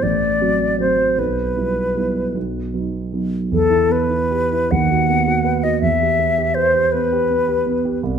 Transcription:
0.03 0.40 A1 soft
0.03 0.80 D5 medium
0.41 0.75 F#3 soft
0.41 0.75 C4 soft
0.41 0.76 F#4 soft
0.80 1.15 F#3 soft
0.80 1.15 C4 soft
0.80 1.15 F#4 soft
0.80 1.20 C5 soft
1.17 1.56 B1 soft
1.17 2.36 B4 soft
1.56 1.92 G3 soft
1.56 1.92 B3 soft
1.56 1.92 E4 soft
1.95 2.31 G3 soft
1.95 2.31 B3 soft
1.95 2.32 E4 soft
2.35 2.73 B1 soft
2.74 3.10 F#3 soft
2.74 3.09 B3 soft
2.74 3.10 D#4 soft
3.13 3.48 F#3 soft
3.13 3.48 B3 soft
3.13 3.48 D#4 soft
3.52 4.67 E2 soft
3.52 3.93 A4 medium
3.70 4.02 E4 soft
3.89 4.23 B3 soft
3.89 4.73 B4 medium
4.09 4.43 E4 soft
4.31 4.63 G4 soft
4.52 4.71 E4 soft
4.71 5.78 D#2 soft
4.71 5.65 F#5 medium
4.91 5.20 F#4 soft
5.10 5.38 B3 soft
5.27 5.56 F#4 soft
5.44 5.74 B4 soft
5.64 5.82 F#4 soft
5.64 5.81 D#5 medium
5.81 7.97 E2 soft
5.81 6.56 E5 medium
6.02 6.30 G4 soft
6.19 6.48 B3 soft
6.38 6.66 G4 soft
6.55 6.85 B4 soft
6.55 6.93 C5 medium
6.74 7.03 G4 soft
6.92 7.22 B3 soft
6.92 8.01 B4 medium
7.12 7.40 G4 soft
7.30 7.58 B3 soft
7.48 7.76 G4 soft
7.66 7.94 B3 soft
7.85 8.02 G4 soft
8.03 8.19 C2 soft

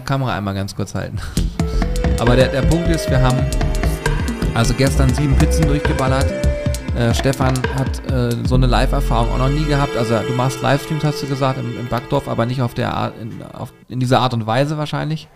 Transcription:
1.37 1.48 F1 loud
1.37 3.14 F3 medium
1.37 1.50 F3 medium
1.37 8.55 C4 medium
1.37 3.14 E4 medium
1.37 4.92 G4 medium
1.37 3.14 A4 medium
1.37 8.55 A4 medium
1.37 kick loud
1.37 closed hi-hat medium
1.59 1.65 E3 loud
1.59 1.83 A4 medium
1.59 kick loud
1.59 closed hi-hat soft
1.59 percussion blips soft
1.73 2.01 F1 medium
1.82 1.95 F3 medium
1.82 2.26 B4 medium
1.82 kick loud
1.82 percussion blips medium
1.96 closed hi-hat medium
2.04 2.15 C2 loud
2.04 2.14 E3 loud
2.04 kick loud
2.04 percussion blips medium
2.08 kick medium
2.11 kick medium
2.15 kick medium
2.15 closed hi-hat medium
2.27 2.37 F1 medium
2.27 2.32 C4 loud
2.27 2.73 C5 loud
2.27 cross-stick loud
2.41 2.49 F3 medium
2.41 kick medium
2.41 closed hi-hat medium
2.41 percussion blips soft
2.63 2.70 A1 loud
2.63 2.66 E3 loud
2.63 kick loud
2.71 2.95 E5 loud
2.71 closed hi-hat medium
2.85 2.92 F1 medium
2.85 2.93 F3 medium
2.85 kick loud
2.94 3.39 D#5 loud
2.94 closed hi-hat medium
3.08 3.14 E3 loud
3.08 kick loud
3.16 3.27 D#1 medium
3.16 4.94 D#3 medium
3.16 4.94 D4 medium
3.16 4.94 F4 medium
3.30 3.34 A#3 loud
3.30 closed hi-hat medium
3.39 3.52 D#3 medium
3.39 kick loud
3.39 percussion blips soft
3.52 3.80 D#1 medium
3.52 closed hi-hat medium
3.61 3.67 D3 loud
3.61 kick loud
3.61 percussion blips medium
3.75 closed hi-hat medium
3.83 3.94 A#1 loud
3.83 3.97 D#3 medium
3.83 kick loud
3.83 percussion blips medium
4.06 4.17 D#1 medium
4.06 4.15 D3 loud
4.06 cross-stick loud
4.06 closed hi-hat loud
4.20 kick loud
4.28 4.34 A#3 loud
4.28 closed hi-hat medium
4.42 4.49 G1 loud
4.42 4.50 D#3 medium
4.42 kick loud
4.44 kick medium
4.45 kick medium
4.47 kick medium
4.49 kick soft
4.64 4.71 D#1 medium
4.64 4.68 D3 loud
4.64 closed hi-hat medium
4.87 4.95 D#3 medium
4.87 kick loud
4.87 closed hi-hat medium
4.95 5.06 C2 loud
4.95 6.73 C3 medium
4.95 6.73 C4 medium
4.95 6.73 D4 medium
4.95 6.73 E4 medium
5.09 5.15 B2 loud
5.09 kick loud
5.09 closed hi-hat medium
5.18 5.28 A4 medium
5.18 percussion blips soft
5.32 5.59 C2 medium
5.32 5.35 G3 loud
5.40 5.53 C3 medium
5.40 5.86 B4 medium
5.40 kick loud
5.40 closed hi-hat medium
5.40 percussion blips medium
5.62 5.73 G1 loud
5.62 5.68 B2 loud
5.62 kick loud
5.62 closed hi-hat medium
5.62 percussion blips medium
5.85 5.96 C2 medium
5.85 5.98 C3 medium
5.85 6.29 C5 loud
5.85 kick loud
5.85 cross-stick loud
5.99 closed hi-hat medium
5.99 percussion blips soft
6.07 6.17 B2 loud
6.07 kick loud
6.21 6.28 E2 loud
6.21 closed hi-hat medium
6.30 6.35 G3 loud
6.30 6.71 D5 loud
6.44 6.50 C2 medium
6.44 6.52 C3 medium
6.44 kick loud
6.44 closed hi-hat medium
6.66 6.69 B2 loud
6.66 kick loud
6.74 closed hi-hat medium
6.88 kick loud
6.97 percussion blips soft
7.02 percussion blips soft
7.04 percussion blips soft
7.11 kick loud
7.11 percussion blips soft
7.17 percussion blips soft
7.19 percussion blips medium
7.33 closed hi-hat medium
7.42 kick loud
7.42 percussion blips soft
7.46 percussion blips soft
7.49 percussion blips medium
7.56 closed hi-hat medium
7.64 kick loud
7.64 cross-stick loud
7.78 closed hi-hat soft
7.86 kick loud
8.09 kick loud
8.31 closed hi-hat soft
8.45 kick loud
8.53 9.84 F1 loud
8.53 12.04 F3 medium
8.53 8.74 F3 medium
8.53 12.04 E4 medium
8.53 12.04 G4 medium
8.53 12.04 A4 medium
8.53 12.04 A4 loud

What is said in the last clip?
Kamera einmal ganz kurz halten. Aber der, der Punkt ist, wir haben also gestern sieben Pizzen durchgeballert. Äh, Stefan hat äh, so eine Live-Erfahrung auch noch nie gehabt. Also du machst Livestreams, hast du gesagt, im, im Backdorf, aber nicht auf der Art, in, auf, in dieser Art und Weise wahrscheinlich.